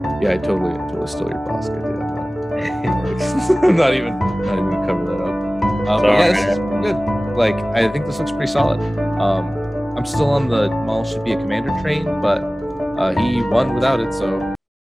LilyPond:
\new Staff \with { instrumentName = "Grand piano" } { \time 4/4 \key d \major \tempo 4 = 83 << { <d, a''>8 d'4 d'8 a,8 d'4 d'8 | <b,, a''>8 d'4 d'8 <g,, b''>8 d'4 d'8 | <gis,, b''>8 d'4 d'8 gis,,8 gis,4 d'8 | <a,, a''>8 d'4 d'8 <a,, a''>8 cis'4 cis'8 |
<fis,, a''>8 d'4 d'8 <g,, bes''>8 d'4 d'8 | } \\ { r16 a'16 d''16 fis''16 a''16 a'16 d''16 fis''16 a''16 a'16 d''16 fis''16 a''16 a'16 d''16 fis''16 | r16 a'16 d''16 fis''16 a''16 a'16 d''16 fis''16 r16 b'16 d''16 e''16 b''16 b'16 d''16 e''16 | r16 b'16 d''16 e''16 b''16 b'16 d''16 e''16 b''16 b'16 d''16 e''16 b''16 b'16 d''16 e''16 | r16 a'16 d''16 fis''16 a''16 a'16 d''16 fis''16 r16 a'16 cis''16 a''16 cis''16 a'16 cis''16 a''16 |
r16 a'16 d''16 a''16 d''16 a'16 d''16 a''16 r16 bes'16 d''16 g''16 bes''16 bes'16 d''16 g''16 | } >> }